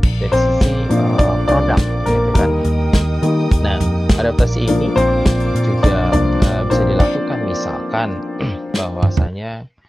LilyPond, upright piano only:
<<
  \new Staff \with { instrumentName = "Upright piano" } { \time 4/4 \key bes \mixolydian \tempo 4 = 103 r8 <c' c''>4. <d' d''>8 <d' d''>4 <bes bes'>8 | bes'2.~ bes'8 r8 | r8 <c' c''>4. <d' d''>8 d''4 <c' c''>8 | <d' d''>2.~ <d' d''>8 r8 | }
  \new Staff \with { instrumentName = "Upright piano" } { \time 4/4 \key bes \mixolydian r4. <f bes d'>4. r4 | <g bes ees'>4. <g bes ees'>8 r2 | <f bes d'>2~ <f bes d'>8 <f bes d'>8 r8 <f bes d'>8~ | <f bes d'>4 r2. | }
>>